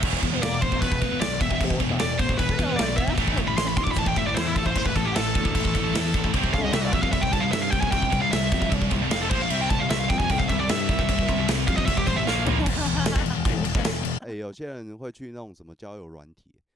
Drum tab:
CC |x-x-x-x-x-x-x-x-|x-x-x-x-x-x-x-x-|x-x-x-x-x-x-x-x-|x-x-x-x-x-x-x-x-|
SD |----o-------o---|----o-------o---|----o-------o---|----o-------o---|
FT |----------------|----------------|----------------|----------------|
BD |ooo---ooooo---oo|ooo---ooooo---oo|ooo---ooooo---oo|ooo---ooooo---oo|

CC |x-x-x-x-x-x-x-x-|x-x-x-x-x-x-x-x-|x-x-x-x-x-x-x-x-|x-x-x-x-x-x-----|
SD |----o-------o---|----o-------o---|----o-------o---|----o-------o---|
FT |----------------|----------------|----------------|--------------o-|
BD |ooo---ooooo---oo|ooo---ooooo---o-|--o---ooooo---oo|ooo---ooooo-----|

CC |x-x-x-x-x-x-x-x-|
SD |----o-------o---|
FT |----------------|
BD |o----o--o--o----|